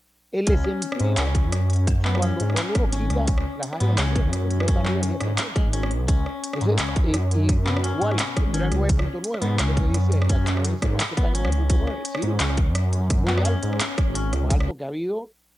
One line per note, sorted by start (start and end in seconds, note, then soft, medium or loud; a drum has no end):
0.47 0.63 C#2 loud
0.47 1.16 C#4 medium
0.47 kick loud
0.47 closed hi-hat medium
0.64 cross-stick medium
0.82 closed hi-hat medium
0.92 cross-stick medium
1.00 1.16 G#2 medium
1.00 closed hi-hat soft
1.17 1.46 C#2 medium
1.17 1.86 C#4 medium
1.17 clap loud
1.17 closed hi-hat medium
1.27 cross-stick medium
1.35 kick loud
1.35 closed hi-hat soft
1.44 2.31 F#2 medium
1.52 cross-stick medium
1.52 closed hi-hat medium
1.70 closed hi-hat soft
1.73 closed hi-hat soft
1.76 closed hi-hat soft
1.87 kick loud
1.87 cross-stick medium
1.87 closed hi-hat medium
2.05 2.21 B3 medium
2.05 clap medium
2.15 cross-stick medium
2.22 2.91 C#4 medium
2.22 closed hi-hat medium
2.40 2.56 G#2 medium
2.40 closed hi-hat soft
2.50 cross-stick medium
2.57 clap loud
2.57 closed hi-hat medium
2.75 kick loud
2.75 cross-stick medium
2.75 closed hi-hat soft
2.85 3.09 G#1 medium
2.92 3.61 C#4 medium
2.92 closed hi-hat medium
3.10 3.27 C#2 medium
3.10 cross-stick medium
3.10 closed hi-hat soft
3.27 3.44 C#2 loud
3.27 kick loud
3.27 closed hi-hat medium
3.38 cross-stick medium
3.63 closed hi-hat medium
3.73 cross-stick soft
3.80 3.97 G#2 medium
3.80 3.96 B3 medium
3.80 closed hi-hat soft
3.98 4.27 C#2 medium
3.98 4.67 C#4 medium
3.98 cross-stick medium
3.98 clap loud
3.98 closed hi-hat medium
4.16 kick loud
4.16 closed hi-hat soft
4.25 5.12 F#2 medium
4.33 cross-stick soft
4.33 closed hi-hat medium
4.51 closed hi-hat soft
4.60 cross-stick medium
4.68 5.37 C#4 medium
4.68 kick loud
4.68 closed hi-hat medium
4.85 clap medium
5.03 closed hi-hat medium
5.21 5.37 G#2 medium
5.21 cross-stick medium
5.21 closed hi-hat soft
5.38 clap loud
5.38 closed hi-hat medium
5.56 5.67 G#3 medium
5.56 kick loud
5.56 cross-stick soft
5.56 closed hi-hat soft
5.66 5.93 G#1 medium
5.73 5.90 C#4 medium
5.73 closed hi-hat medium
5.83 cross-stick medium
5.91 6.07 B1 medium
5.91 closed hi-hat soft
6.08 6.25 C#2 loud
6.08 6.77 C#4 medium
6.08 kick loud
6.08 closed hi-hat medium
6.26 cross-stick soft
6.44 closed hi-hat medium
6.53 cross-stick medium
6.61 6.78 G#2 medium
6.61 closed hi-hat soft
6.78 7.08 C#2 medium
6.78 6.95 C#4 medium
6.78 clap loud
6.78 closed hi-hat medium
6.89 cross-stick soft
6.96 kick loud
6.96 closed hi-hat soft
7.06 7.93 F#2 medium
7.14 cross-stick medium
7.14 closed hi-hat medium
7.31 closed hi-hat soft
7.49 kick loud
7.49 cross-stick medium
7.49 closed hi-hat medium
7.66 7.82 B3 medium
7.66 clap medium
7.77 cross-stick medium
7.84 8.52 C#4 medium
7.84 closed hi-hat medium
8.01 8.18 G#2 medium
8.01 closed hi-hat soft
8.11 cross-stick medium
8.19 clap loud
8.19 closed hi-hat medium
8.37 kick loud
8.37 cross-stick medium
8.37 closed hi-hat soft
8.46 8.71 G#1 medium
8.54 8.71 C#4 medium
8.54 closed hi-hat medium
8.71 8.88 C#2 medium
8.71 cross-stick medium
8.71 closed hi-hat soft
8.89 9.06 C#2 medium
8.89 kick loud
8.89 closed hi-hat medium
8.99 cross-stick medium
9.24 closed hi-hat medium
9.34 cross-stick medium
9.41 9.58 G#2 medium
9.41 9.58 B3 medium
9.41 closed hi-hat soft
9.59 9.88 C#2 medium
9.59 10.28 C#4 medium
9.59 cross-stick medium
9.59 clap loud
9.59 closed hi-hat medium
9.77 kick loud
9.77 closed hi-hat soft
9.87 10.73 F#2 medium
9.94 cross-stick medium
9.94 closed hi-hat medium
10.12 closed hi-hat soft
10.22 cross-stick medium
10.29 10.46 C#4 medium
10.29 kick loud
10.29 closed hi-hat medium
10.47 clap medium
10.47 closed hi-hat soft
10.57 cross-stick medium
10.65 closed hi-hat medium
10.82 10.99 G#2 medium
10.82 kick medium
10.82 cross-stick medium
10.82 closed hi-hat soft
11.00 clap loud
11.00 closed hi-hat medium
11.17 11.33 B3 medium
11.17 kick loud
11.17 cross-stick medium
11.17 closed hi-hat soft
11.27 11.46 G#1 medium
11.35 11.68 C#4 medium
11.35 closed hi-hat medium
11.44 11.54 D#2 loud
11.44 cross-stick medium
11.52 11.69 C#2 medium
11.52 closed hi-hat soft
11.70 11.86 C#2 loud
11.70 12.38 C#4 medium
11.70 kick loud
11.70 closed hi-hat medium
11.87 cross-stick medium
12.05 closed hi-hat medium
12.15 cross-stick medium
12.22 12.39 G#2 medium
12.22 closed hi-hat soft
12.40 12.69 C#2 medium
12.40 12.57 C#4 medium
12.40 clap loud
12.40 closed hi-hat medium
12.50 cross-stick medium
12.57 kick loud
12.57 closed hi-hat soft
12.68 13.54 F#2 medium
12.75 cross-stick medium
12.75 closed hi-hat medium
12.93 closed hi-hat soft
13.10 kick loud
13.10 cross-stick medium
13.10 closed hi-hat medium
13.28 13.44 B3 medium
13.28 clap medium
13.38 cross-stick medium
13.45 14.14 C#4 medium
13.45 closed hi-hat medium
13.63 13.79 G#2 medium
13.63 closed hi-hat soft
13.73 cross-stick medium
13.80 clap loud
13.80 closed hi-hat medium
13.98 kick loud
13.98 cross-stick medium
13.98 closed hi-hat soft
14.08 14.32 G#1 medium
14.15 14.32 C#4 medium
14.15 closed hi-hat medium
14.33 14.49 C#2 medium
14.33 cross-stick medium
14.33 closed hi-hat soft
14.50 14.67 C#2 loud
14.50 kick loud
14.50 closed hi-hat medium
14.60 cross-stick medium